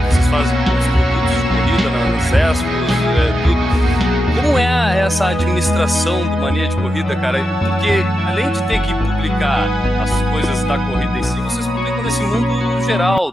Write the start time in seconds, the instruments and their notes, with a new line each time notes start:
Already playing: analog synth bass A#1, clean electric guitar G#3 D#4 F#4, overdriven electric guitar B3 D#4 G#4, analog synth pad F#5
0.11 analog synth bass B1, clean electric guitar B2, overdriven electric guitar B2 E3 A#3 C#4 F#4, analog synth pad C#5 A#5 E6, kick, floor tom
0.39 clean electric guitar A#3, overdriven electric guitar A#3 C#4 F#4
0.66 analog synth bass B1, overdriven electric guitar B2 E3 A#3 C#4 F#4, clean electric guitar C#4, snare
0.94 overdriven electric guitar C#4 F#4, clean electric guitar F#4, kick, floor tom
0.98 overdriven electric guitar A#3
1.22 overdriven electric guitar E3 A#3 C#4, clean electric guitar A#3, floor tom
1.26 overdriven electric guitar F#4
1.49 analog synth bass B1, overdriven electric guitar A#3 C#4 F#4, clean electric guitar C#4
1.65 floor tom
1.77 overdriven electric guitar B2 E3 A#3 C#4 F#4, clean electric guitar A#3, snare
2.04 analog synth bass A#1, clean electric guitar C#4, overdriven electric guitar C#4 F#4
2.09 overdriven electric guitar A#3
2.21 floor tom
2.32 analog synth bass B1, clean electric guitar B2, overdriven electric guitar B2 E3 B3, analog synth pad E5 G#5 D#6, kick, floor tom
2.36 overdriven electric guitar D#4 G#4, analog synth pad G#4
2.61 clean electric guitar E3, overdriven electric guitar D#4 G#4
2.65 overdriven electric guitar B3
2.88 analog synth bass B1, overdriven electric guitar B2 E3 B3 D#4 G#4, clean electric guitar G#3, snare
3.16 overdriven electric guitar B3 D#4 G#4, clean electric guitar D#4, kick, floor tom
3.44 analog synth bass B1, clean electric guitar B2, overdriven electric guitar F#3 A#3 D#4, analog synth pad F#5 A#5, kick, floor tom
3.48 overdriven electric guitar F#4
3.71 analog synth bass B1, clean electric guitar A#3, overdriven electric guitar D#4 F#4, kick
3.75 overdriven electric guitar A#3
3.87 floor tom
3.99 overdriven electric guitar B2 F#3 A#3 D#4 F#4, clean electric guitar F#3, snare
4.27 analog synth bass D#2, clean electric guitar A#3, overdriven electric guitar A#3 D#4 F#4
4.42 floor tom
4.54 analog synth bass E2, clean electric guitar E3, analog synth pad B4 D#5 G#5 D#6
4.83 clean electric guitar G#3
5.11 clean electric guitar D#4
5.39 analog synth bass E2, clean electric guitar B3
5.66 analog synth bass E2, clean electric guitar G#3
5.95 clean electric guitar D#4
6.23 clean electric guitar G#3
6.50 analog synth bass E2, clean electric guitar D#4
6.77 analog synth bass F#2, clean electric guitar F#2, analog synth pad C#5 F#5 A5 E6
7.06 clean electric guitar E3
7.34 clean electric guitar E4
7.61 analog synth bass F#2, clean electric guitar A3
7.89 analog synth bass F#2, clean electric guitar E3
8.18 clean electric guitar E4
8.45 clean electric guitar E3
8.72 analog synth bass F#1, clean electric guitar E4
9.00 analog synth bass G#1, clean electric guitar G#2, analog synth pad B4 G#5 D#6
9.28 clean electric guitar F#3
9.56 clean electric guitar D#4
9.84 analog synth bass G#1, clean electric guitar B3
10.12 analog synth bass G#1, clean electric guitar F#3
10.39 clean electric guitar D#4
10.66 clean electric guitar F#3
10.94 analog synth bass A#1, clean electric guitar D#4
11.22 analog synth bass B1, clean electric guitar B2, analog synth pad C#5 A#5 B5
11.50 clean electric guitar A#3
11.77 clean electric guitar F#4
12.04 analog synth bass B1, clean electric guitar C#4
12.33 analog synth bass B1, clean electric guitar A#3
12.61 clean electric guitar F#4
12.89 clean electric guitar A#3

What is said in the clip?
que vocês fazem com os produtos de corrida nas expos, é, tudo. Como é essa administração do Mania de Corrida, cara? Porque além de ter que publicar as coisas da corrida em si, vocês publicam nesse mundo geral